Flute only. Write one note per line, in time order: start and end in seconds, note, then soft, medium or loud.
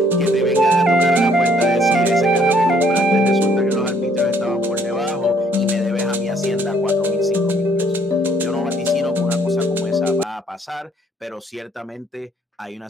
0.57 0.88 A5 loud
0.86 1.19 F5 medium
1.17 1.31 G5 loud
1.33 1.64 F5 medium
1.63 1.77 G5 medium
1.78 1.96 G5 loud
1.95 2.08 F5 medium
2.09 2.21 F5 medium
2.23 2.36 G5 medium
2.39 2.55 G5 medium
2.53 2.71 A5 medium
2.70 2.85 F5 medium
2.83 3.58 G5 medium